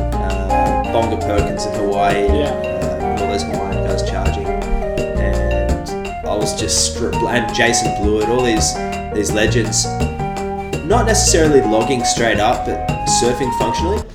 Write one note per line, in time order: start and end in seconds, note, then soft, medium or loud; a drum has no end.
0.00 0.79 A#1 medium
0.00 0.12 G#3 medium
0.00 0.12 F5 loud
0.12 0.42 G#3 medium
0.12 0.43 G#4 medium
0.12 0.43 G#5 medium
0.12 low bongo medium
0.12 high conga soft
0.12 maracas soft
0.30 high bongo medium
0.30 high conga soft
0.30 claves medium
0.30 maracas medium
0.49 0.82 C4 medium
0.49 0.64 D4 medium
0.49 0.64 D5 medium
0.49 0.64 F5 medium
0.49 0.82 G#5 loud
0.49 high conga soft
0.49 maracas medium
0.66 0.81 G#3 medium
0.66 0.81 G#4 medium
0.66 0.81 G#5 medium
0.66 high bongo medium
0.66 high conga medium
0.66 maracas medium
0.84 1.34 F2 medium
0.84 1.23 A#3 medium
0.84 1.14 D4 medium
0.84 1.14 D5 medium
0.84 1.14 F5 medium
0.84 1.22 G5 loud
0.84 high conga soft
0.84 claves medium
0.84 maracas soft
1.02 high bongo medium
1.02 high conga soft
1.02 maracas medium
1.21 1.52 G#3 medium
1.21 1.50 D4 medium
1.21 1.50 D5 medium
1.21 1.51 F5 medium
1.21 high conga soft
1.21 maracas medium
1.38 2.22 G#2 medium
1.38 high bongo medium
1.38 low bongo medium
1.38 high conga medium
1.38 claves medium
1.38 maracas medium
1.49 1.59 F3 medium
1.49 1.59 D5 medium
1.57 1.93 F#3 medium
1.57 1.71 G#3 medium
1.57 1.72 G#4 medium
1.57 1.92 D#5 medium
1.57 1.72 G#5 medium
1.57 maracas soft
1.74 2.04 G#3 medium
1.74 2.04 G#4 medium
1.74 2.04 G#5 medium
1.74 high bongo medium
1.74 high conga soft
1.74 maracas medium
1.92 2.13 D#3 medium
1.92 2.13 C5 medium
1.92 high conga soft
1.92 maracas medium
2.10 2.32 G#3 medium
2.10 2.25 C4 medium
2.10 2.25 C5 medium
2.10 2.26 D#5 medium
2.10 2.31 F5 medium
2.10 high bongo medium
2.10 high conga medium
2.10 claves medium
2.10 maracas medium
2.27 2.78 D#2 medium
2.27 3.01 F#3 medium
2.27 2.58 G#3 medium
2.27 2.58 G#4 medium
2.27 3.01 D#5 medium
2.27 2.58 G#5 medium
2.27 high bongo soft
2.27 high conga soft
2.27 maracas soft
2.46 high bongo medium
2.46 high conga soft
2.46 maracas medium
2.64 2.79 C4 medium
2.64 2.79 C5 medium
2.64 2.79 D#5 medium
2.64 high bongo soft
2.64 high conga soft
2.64 claves medium
2.81 3.66 D#2 medium
2.81 2.97 C4 medium
2.81 2.97 C5 medium
2.81 2.97 D#5 medium
2.81 high bongo medium
2.81 low bongo medium
2.81 high conga medium
2.81 maracas medium
2.99 3.29 G3 medium
2.99 3.18 A#3 medium
2.99 3.29 G4 medium
2.99 3.18 F#5 medium
2.99 3.30 G5 medium
2.99 high bongo soft
2.99 high conga soft
2.99 maracas soft
3.17 3.38 A#3 medium
3.17 3.41 F5 medium
3.17 high bongo medium
3.17 high conga soft
3.17 claves medium
3.17 maracas medium
3.35 3.51 A#3 medium
3.35 3.51 A#4 medium
3.35 3.51 C#5 medium
3.35 high conga soft
3.39 3.53 G5 loud
3.50 3.56 G3 medium
3.50 3.59 D#5 medium
3.50 high bongo medium
3.50 high conga medium
3.54 3.69 G3 medium
3.54 3.75 A#3 medium
3.54 3.69 G4 medium
3.54 3.76 F5 medium
3.54 3.69 G5 medium
3.54 maracas medium
3.71 4.21 A#1 medium
3.71 4.11 G3 medium
3.71 4.01 A#3 medium
3.71 4.01 A#4 medium
3.71 4.02 C#5 medium
3.71 4.11 D#5 medium
3.71 high conga soft
3.71 claves medium
3.71 maracas soft
3.90 high bongo medium
3.90 high conga soft
3.90 maracas medium
4.07 4.37 A#3 medium
4.07 4.44 A#3 medium
4.07 4.37 A#4 medium
4.07 4.37 C#5 medium
4.07 4.45 G5 medium
4.07 high conga soft
4.25 5.09 D#2 medium
4.25 high bongo medium
4.25 low bongo medium
4.25 high conga medium
4.25 claves medium
4.25 maracas medium
4.44 4.59 G3 medium
4.44 4.61 G#3 medium
4.44 4.59 G4 medium
4.44 4.62 F5 medium
4.44 4.59 G5 medium
4.44 maracas soft
4.61 4.91 G3 medium
4.61 4.84 A#3 medium
4.61 4.91 G4 medium
4.61 4.91 G5 medium
4.61 4.84 G5 medium
4.61 high bongo medium
4.61 high conga soft
4.61 maracas medium
4.79 5.18 G3 medium
4.79 5.19 D#5 medium
4.79 high conga soft
4.97 5.13 A#3 medium
4.97 5.13 A#4 medium
4.97 5.13 C#5 medium
4.97 high bongo medium
4.97 high conga medium
4.97 claves medium
4.97 maracas medium
5.15 5.65 A#1 medium
5.15 5.88 F3 medium
5.15 5.45 G#3 medium
5.15 5.46 G#4 medium
5.15 5.88 D5 medium
5.15 5.46 G#5 medium
5.15 high bongo soft
5.15 high conga soft
5.15 maracas soft
5.33 high bongo medium
5.33 high conga soft
5.33 maracas medium
5.51 5.66 D4 medium
5.51 5.66 D5 medium
5.51 5.67 F5 medium
5.51 high bongo soft
5.51 high conga soft
5.51 claves medium
5.69 6.53 D#2 medium
5.69 5.85 D4 medium
5.69 5.84 D5 medium
5.69 5.85 F5 medium
5.69 high bongo medium
5.69 low bongo medium
5.69 high conga medium
5.69 maracas medium
5.87 6.03 G3 medium
5.87 6.03 G4 medium
5.87 6.03 G5 medium
5.87 high bongo soft
5.87 high conga soft
5.87 maracas soft
6.05 6.23 F5 medium
6.05 high bongo medium
6.05 high conga soft
6.05 claves medium
6.05 maracas medium
6.23 6.38 A#3 medium
6.23 6.38 A#4 medium
6.23 6.38 C#5 medium
6.23 6.57 D#5 medium
6.23 high conga soft
6.41 6.56 G3 medium
6.41 6.56 G4 medium
6.41 6.56 G5 medium
6.41 high bongo medium
6.41 high conga medium
6.41 maracas medium
6.58 7.09 D#2 medium
6.58 6.88 A#3 medium
6.58 6.89 A#4 medium
6.58 6.93 C#5 medium
6.58 6.89 C#5 medium
6.58 high conga soft
6.58 low conga medium
6.58 claves medium
6.58 maracas soft
6.76 high bongo medium
6.76 high conga soft
6.76 maracas medium
6.95 7.25 A#3 medium
6.95 7.25 A#4 medium
6.95 7.25 C#5 medium
6.95 high conga soft
7.13 7.97 G#1 medium
7.13 7.32 A#5 loud
7.13 high bongo medium
7.13 low bongo medium
7.13 high conga medium
7.13 claves medium
7.13 maracas medium
7.30 7.46 G#3 medium
7.30 7.46 G#4 medium
7.30 7.67 G#5 medium
7.30 7.47 G#5 medium
7.30 maracas soft
7.49 7.79 G#3 medium
7.49 7.79 G#4 medium
7.49 7.79 G#5 medium
7.49 high bongo medium
7.49 high conga soft
7.49 maracas medium
7.66 8.01 F#5 loud
7.66 high conga soft
7.66 maracas medium
7.84 8.00 C4 medium
7.84 8.00 C5 medium
7.84 8.00 D#5 medium
7.84 high bongo medium
7.84 high conga loud
7.84 claves medium
7.84 maracas medium
8.03 8.53 D#2 medium
8.03 8.33 G#3 medium
8.03 8.33 G#4 medium
8.03 8.33 G#5 medium
8.03 high bongo soft
8.03 high conga soft
8.03 maracas soft
8.21 8.41 G#5 medium
8.21 high bongo medium
8.21 high conga soft
8.21 maracas medium
8.39 8.54 C4 medium
8.39 8.54 C5 medium
8.39 8.54 D#5 medium
8.39 8.76 F#5 medium
8.39 high bongo soft
8.39 high conga soft
8.39 claves medium
8.39 maracas medium
8.56 9.41 D#2 medium
8.56 8.71 C4 medium
8.56 8.72 C5 medium
8.56 8.72 D#5 medium
8.56 high bongo medium
8.56 low bongo medium
8.56 high conga medium
8.56 maracas medium
8.74 9.05 G3 medium
8.74 9.05 G4 medium
8.74 9.11 F5 medium
8.74 9.05 G5 medium
8.74 high bongo soft
8.74 high conga soft
8.74 maracas soft
8.92 high bongo medium
8.92 high conga soft
8.92 claves medium
8.92 maracas medium
9.11 9.26 A#3 medium
9.11 9.26 A#4 medium
9.11 9.27 C#5 medium
9.11 high conga soft
9.29 9.44 G3 medium
9.29 9.45 G4 medium
9.29 9.45 G5 medium
9.29 high bongo medium
9.29 high conga loud
9.29 maracas medium
9.46 9.97 A#1 medium
9.46 9.77 A#3 medium
9.46 9.77 A#4 medium
9.46 9.77 C#5 medium
9.46 high conga soft
9.46 low conga medium
9.46 claves medium
9.46 maracas soft
9.65 9.85 G5 medium
9.65 high bongo medium
9.65 high conga soft
9.65 maracas medium
9.83 10.13 A#3 medium
9.83 10.13 A#4 medium
9.83 10.14 C#5 medium
9.83 10.03 F#5 medium
9.83 high conga soft
10.00 10.85 D#2 medium
10.00 10.55 G5 loud
10.00 high bongo medium
10.00 low bongo medium
10.00 high conga medium
10.00 claves medium
10.00 maracas medium
10.19 10.34 G3 medium
10.19 10.34 G4 medium
10.19 10.34 G5 medium
10.19 high conga medium
10.19 maracas soft
10.37 10.67 G3 medium
10.37 10.67 G4 medium
10.37 10.67 G5 medium
10.37 high bongo medium
10.37 high conga soft
10.37 maracas medium
10.56 10.73 G5 medium
10.56 high conga soft
10.73 10.88 A#3 medium
10.73 10.89 A#4 medium
10.73 10.89 C#5 medium
10.73 high bongo medium
10.73 high conga medium
10.73 claves medium
10.73 maracas medium
10.90 11.41 A#1 medium
10.90 11.21 G3 medium
10.90 11.21 G4 medium
10.90 11.21 G5 medium
10.90 high bongo soft
10.90 high conga soft
10.90 maracas soft
11.08 11.27 F#5 medium
11.08 high bongo medium
11.08 high conga soft
11.08 maracas medium
11.27 11.42 A#3 medium
11.27 11.42 A#4 medium
11.27 11.42 C#5 medium
11.27 11.47 D#5 medium
11.27 high bongo soft
11.27 high conga soft
11.27 claves medium
11.27 maracas medium
11.44 12.29 G#1 medium
11.44 11.60 A#3 medium
11.44 11.60 A#4 medium
11.44 11.60 C#5 medium
11.44 11.99 F#5 medium
11.44 high bongo medium
11.44 low bongo medium
11.44 high conga medium
11.44 maracas medium
11.62 11.93 G#3 medium
11.62 11.93 G#4 medium
11.62 11.93 G#5 medium
11.62 high bongo soft
11.62 high conga soft
11.62 maracas soft
11.81 high bongo medium
11.81 high conga soft
11.81 claves medium
11.81 maracas medium
11.99 12.14 C4 medium
11.99 12.14 C5 medium
11.99 12.14 D#5 medium
11.99 12.10 F#5 loud
11.99 high conga soft
11.99 maracas medium
12.17 12.32 G#3 medium
12.17 12.32 G#4 medium
12.17 12.32 G#5 medium
12.17 high bongo medium
12.17 high conga loud
12.17 maracas medium
12.35 12.85 D#2 medium
12.35 12.65 C4 medium
12.35 12.65 C5 medium
12.35 12.65 D#5 medium
12.35 high conga soft
12.35 low conga medium
12.35 claves medium
12.35 maracas soft
12.53 12.92 F#5 medium
12.53 high bongo medium
12.53 high conga soft
12.53 maracas medium
12.71 13.01 C4 medium
12.71 13.01 C5 medium
12.71 13.01 D#5 medium
12.71 high conga soft
12.89 13.73 G#1 medium
12.89 13.43 G#5 loud
12.89 high bongo medium
12.89 low bongo medium
12.89 high conga medium
12.89 claves medium
12.89 maracas medium
13.06 13.22 G#3 medium
13.06 13.22 G#4 medium
13.06 13.22 G#5 medium
13.06 high conga medium
13.06 maracas soft
13.24 13.55 G#3 medium
13.24 13.55 G#4 medium
13.24 13.55 G#5 medium
13.24 high bongo medium
13.24 high conga soft
13.24 maracas medium
13.42 13.94 A#5 loud
13.42 high conga soft
13.42 maracas medium
13.60 13.76 C4 medium
13.60 13.76 C5 medium
13.60 13.76 D#5 medium
13.60 high bongo medium
13.60 high conga loud
13.60 claves medium
13.60 maracas medium
13.78 14.02 D#2 loud
13.78 14.02 G#3 medium
13.78 14.02 G#4 medium
13.78 14.02 G#5 medium
13.78 high bongo soft
13.78 high conga soft
13.78 maracas soft
13.97 high bongo medium
13.97 high conga soft
13.97 maracas medium